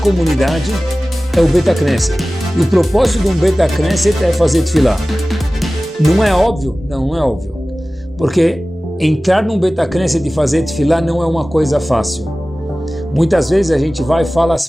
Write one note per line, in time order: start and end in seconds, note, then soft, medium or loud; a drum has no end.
0.00 0.24 C2 loud
0.00 0.24 C4 medium
0.00 0.24 G4 medium
0.00 0.24 B4 medium
0.00 0.24 D5 medium
0.00 0.24 E5 loud
0.05 0.13 D4 medium
0.05 closed hi-hat medium
0.16 0.23 E4 medium
0.26 0.67 C2 loud
0.26 0.67 C4 loud
0.26 0.37 G4 medium
0.26 0.67 G4 medium
0.26 0.67 B4 medium
0.26 0.67 D5 medium
0.26 0.67 A5 loud
0.26 closed hi-hat medium
0.38 0.47 B3 medium
0.38 0.56 D5 loud
0.48 0.52 B3 loud
0.48 snare loud
0.48 closed hi-hat medium
0.48 crash soft
0.59 0.63 C4 medium
0.69 1.31 C2 loud
0.69 1.31 C4 medium
0.69 0.77 D4 medium
0.69 1.31 G4 medium
0.69 1.31 B4 medium
0.69 1.31 D5 medium
0.69 1.31 E5 loud
0.69 closed hi-hat medium
0.81 0.87 E4 medium
0.81 0.87 C5 medium
0.91 1.01 G4 medium
0.91 0.98 C5 medium
0.91 closed hi-hat medium
1.02 1.11 B3 medium
1.12 1.17 B3 loud
1.12 open hi-hat medium
1.24 1.28 C4 medium
1.34 1.96 F2 loud
1.34 1.95 F3 loud
1.34 1.41 E4 medium
1.34 1.95 F4 medium
1.34 1.95 G4 medium
1.34 1.95 A4 medium
1.34 1.95 E5 loud
1.34 kick loud
1.34 snare medium
1.34 closed hi-hat medium
1.34 crash medium
1.45 1.52 F4 medium
1.55 1.66 A4 medium
1.55 closed hi-hat medium
1.66 1.75 A3 medium
1.66 1.85 A4 medium
1.66 snare medium
1.76 1.81 A3 loud
1.76 closed hi-hat medium
1.88 1.92 C4 medium
1.88 snare medium
1.98 2.39 F2 loud
1.98 2.38 F3 medium
1.98 2.05 E4 medium
1.98 2.38 F4 medium
1.98 2.38 G4 medium
1.98 2.07 A4 loud
1.98 2.38 A4 medium
1.98 2.38 G5 loud
1.98 kick loud
1.98 closed hi-hat medium
2.09 2.16 F4 medium
2.09 2.28 G4 medium
2.19 2.30 A4 medium
2.19 snare loud
2.19 closed hi-hat medium
2.19 crash soft
2.31 2.39 A3 medium
2.41 3.03 F2 loud
2.41 3.02 F3 medium
2.41 2.45 A3 loud
2.41 3.02 F4 medium
2.41 3.02 G4 medium
2.41 3.02 A4 medium
2.41 3.02 E5 medium
2.41 closed hi-hat medium
2.52 2.56 C4 medium
2.62 2.70 E4 medium
2.62 closed hi-hat medium
2.73 2.80 F4 medium
2.73 2.80 G4 medium
2.83 2.91 G4 medium
2.83 2.94 A4 medium
2.83 kick medium
2.83 open hi-hat loud
2.95 3.04 A3 medium
3.05 3.67 D2 loud
3.05 3.67 D3 medium
3.05 3.09 A3 loud
3.05 3.67 D4 medium
3.05 3.67 F#4 medium
3.05 3.67 C5 medium
3.05 3.67 E5 loud
3.05 kick loud
3.05 snare medium
3.05 closed hi-hat medium
3.05 crash medium
3.16 3.20 C4 medium
3.26 3.34 D4 medium
3.26 closed hi-hat medium
3.38 3.44 F#4 medium
3.48 3.58 A4 medium
3.48 closed hi-hat medium
3.59 3.68 A3 medium
3.69 4.10 D2 loud
3.69 4.10 D3 medium
3.69 3.74 A3 loud
3.69 4.10 D4 medium
3.69 4.10 F#4 medium
3.69 4.10 C5 medium
3.69 4.10 A5 loud
3.69 closed hi-hat medium
3.80 3.85 C4 medium
3.80 3.99 D5 medium
3.90 3.98 D4 medium
3.90 snare loud
3.90 closed hi-hat medium
3.90 crash soft
4.02 4.09 F#4 medium
4.12 4.74 D2 loud
4.12 4.74 D3 medium
4.12 4.74 D4 medium
4.12 4.74 F#4 medium
4.12 4.23 A4 medium
4.12 4.74 C5 medium
4.12 4.74 E5 loud
4.12 closed hi-hat medium
4.23 4.32 A3 medium
4.23 4.30 C5 medium
4.33 4.38 A3 loud
4.33 4.41 C5 medium
4.33 closed hi-hat medium
4.45 4.49 C4 medium
4.55 4.62 D4 medium
4.55 open hi-hat loud
4.66 4.73 F#4 medium
4.76 5.39 D2 loud
4.76 5.38 D3 medium
4.76 5.38 D4 medium
4.76 4.87 G4 medium
4.76 5.38 G4 medium
4.76 5.38 A4 medium
4.76 5.38 C5 medium
4.76 5.38 F5 loud
4.76 kick loud
4.76 snare medium
4.76 closed hi-hat medium
4.76 crash soft
4.87 4.96 A3 medium
4.98 5.02 A3 loud
4.98 closed hi-hat medium
5.09 5.13 C4 medium
5.09 5.28 A4 medium
5.09 snare medium
5.19 5.27 D4 medium
5.19 closed hi-hat medium
5.30 5.37 F4 medium
5.30 snare medium
5.40 5.79 D2 loud
5.40 5.81 D3 loud
5.40 5.81 D4 medium
5.40 5.81 G4 medium
5.40 5.51 G4 medium
5.40 5.81 A4 medium
5.40 5.81 C5 medium
5.40 5.81 A5 loud
5.40 kick loud
5.40 closed hi-hat medium
5.52 5.61 A3 medium
5.62 5.67 A3 loud
5.62 snare loud
5.62 closed hi-hat medium
5.62 crash soft
5.73 5.77 C4 medium
5.73 5.92 A4 medium
5.83 5.91 D4 medium
5.83 closed hi-hat medium
5.95 6.02 F4 medium
5.95 6.38 A4 loud
6.05 6.24 D2 loud
6.05 6.24 D3 medium
6.05 6.24 D4 medium
6.05 6.24 G4 medium
6.05 6.16 G4 medium
6.05 6.24 A4 medium
6.05 6.24 C5 medium
6.05 6.24 E5 medium
6.05 closed hi-hat medium
6.16 6.25 A3 medium
6.26 6.46 D2 loud
6.26 6.45 D3 loud
6.26 6.31 A3 loud
6.26 6.45 D4 medium
6.26 6.45 G4 medium
6.26 6.45 A4 medium
6.26 6.45 C5 medium
6.26 6.45 G5 loud
6.26 kick medium
6.26 open hi-hat loud
6.38 6.42 C4 medium
6.46 8.17 C2 medium
6.46 8.17 D3 medium
6.46 8.16 E3 medium
6.46 8.16 C4 medium
6.46 7.10 C4 medium
6.46 8.17 C4 medium
6.46 8.17 D4 medium
6.46 8.17 B4 medium
6.46 8.18 B4 medium
6.46 9.87 E5 medium
6.46 impact medium
7.12 7.52 C4 medium
7.12 7.52 G4 medium
7.12 7.52 B4 medium
7.12 7.52 D5 medium
7.12 7.52 A5 loud
7.23 7.42 D5 medium
7.55 8.17 C4 medium
7.55 8.17 G4 medium
7.55 8.17 B4 medium
7.55 8.17 D5 medium
7.55 8.17 E5 medium
7.66 7.73 C5 medium
7.76 7.84 C5 medium
8.17 9.89 F2 medium
8.17 14.56 C3 medium
8.17 9.87 F3 medium
8.17 9.89 F3 medium
8.17 8.81 F3 medium
8.17 13.29 A3 medium
8.17 9.88 C4 medium
8.17 8.81 F4 medium
8.17 8.81 G4 medium
8.17 8.81 A4 medium
8.17 9.89 A4 medium
8.17 8.81 E5 loud
8.17 9.88 E5 medium
8.52 8.71 A4 medium
8.83 9.24 F3 medium
8.83 9.24 F4 medium
8.83 9.24 G4 medium
8.83 8.93 A4 medium
8.83 9.24 A4 medium
8.83 9.24 G5 medium
8.95 9.14 G4 medium
9.26 9.88 F3 medium
9.26 9.88 F4 medium
9.26 9.88 G4 medium
9.26 9.88 A4 medium
9.26 9.88 E5 medium
9.59 9.66 G4 medium
9.69 9.77 G4 medium
9.89 11.60 D2 medium
9.89 10.52 D3 medium
9.89 11.59 F#3 medium
9.89 11.60 F#3 medium
9.89 11.59 C4 medium
9.89 11.60 D4 medium
9.89 10.52 D4 medium
9.89 11.60 D4 medium
9.89 10.53 F#4 medium
9.89 11.61 A4 medium
9.89 10.52 C5 medium
9.89 10.52 E5 loud
10.55 10.95 D3 medium
10.55 10.95 D4 medium
10.55 10.95 F#4 medium
10.55 10.95 C5 medium
10.55 10.95 A5 loud
10.66 10.85 D5 medium
10.98 11.60 D3 medium
10.98 11.60 D4 medium
10.98 11.60 F#4 medium
10.98 11.60 C5 medium
10.98 11.60 E5 medium
11.09 11.15 C5 medium
11.19 11.26 C5 medium
11.60 13.32 D2 medium
11.60 12.24 D3 medium
11.60 13.30 G3 medium
11.60 13.32 G3 medium
11.60 13.31 C4 medium
11.60 12.24 D4 medium
11.60 13.32 F4 medium
11.60 13.31 F4 medium
11.60 12.24 G4 medium
11.60 12.24 A4 medium
11.60 12.24 C5 medium
11.60 12.24 F5 loud
11.64 13.32 A4 medium
11.95 12.13 A4 medium
12.26 12.67 D3 medium
12.26 12.67 D4 medium
12.26 12.67 G4 medium
12.26 12.67 A4 medium
12.26 12.67 C5 medium
12.26 12.67 A5 loud
12.59 12.78 A4 medium
12.69 13.31 D3 medium
12.69 13.31 D4 medium
12.69 13.31 G4 medium
12.69 13.31 A4 medium
12.69 13.31 C5 medium
12.69 13.31 F5 medium
12.81 13.23 A4 medium
13.33 14.56 C2 medium
13.33 14.56 E3 medium
13.33 13.95 C4 medium
13.33 14.56 D4 medium
13.33 13.44 G4 medium
13.33 13.95 G4 medium
13.33 13.95 B4 medium
13.33 14.56 B4 medium
13.33 13.95 D5 medium
13.33 13.95 E5 loud
13.45 13.54 B3 medium
13.55 13.59 B3 medium
13.66 13.70 C4 medium
13.76 13.87 C5 medium
13.88 13.94 E4 medium
13.98 14.38 C4 medium
13.98 14.08 G4 medium
13.98 14.38 G4 medium
13.98 14.38 B4 medium
13.98 14.38 D5 medium
13.98 14.38 A5 loud
14.09 14.18 B3 medium
14.09 14.28 D5 medium
14.19 14.24 B3 medium
14.30 14.35 C4 medium
14.41 14.56 C4 medium
14.41 14.56 G4 medium
14.41 14.56 B4 medium
14.41 14.51 C5 medium
14.41 14.56 D5 medium
14.41 14.56 E5 medium
14.52 14.56 E4 medium
14.52 14.56 C5 medium